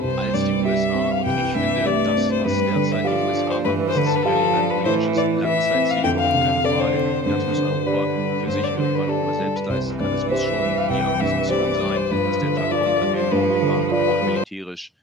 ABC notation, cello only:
X:1
M:4/4
L:1/8
Q:1/4=100
K:C
V:1 name="Cello" clef=bass
G,4 E,2 A,2 | G,2 F,2 E, D, F,2 | E,2 E,2 D,2 D,2 | D,2 D,4- D, z |
E,8 | F,8 |]